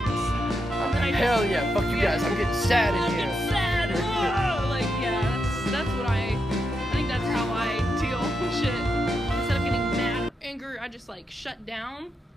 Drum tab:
CC |x---------------|----------------|----------------|----------------|
HH |--o-o-o-o-o-o-o-|o-o-o-o-o-o-o-o-|o-o-o-o-o-o-o-o-|o-o-o-o-o-o-o-o-|
SD |----o-------o---|----o-------o---|----oo------o---|----oo------o---|
BD |o-o-----o-o-----|o-o---o-o-o-----|o-o-----o-o-----|o-o---o-o-o-----|

CC |----------------|----------------|
HH |o-o-o-o-o-o-o-o-|o-o-o-o-o-o-o-o-|
SD |----o-------o---|----o-------o---|
BD |o-o-----o-o-----|o-o---o-o-o-----|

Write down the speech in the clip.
I get sad, and then Uh, I just, hell yeah fuck you Yeah. guys i'm getting sad in I here get sad. Like yeah, that's that's what I. I think that's how I deal with shit. Instead of getting mad or angry, I just like shut down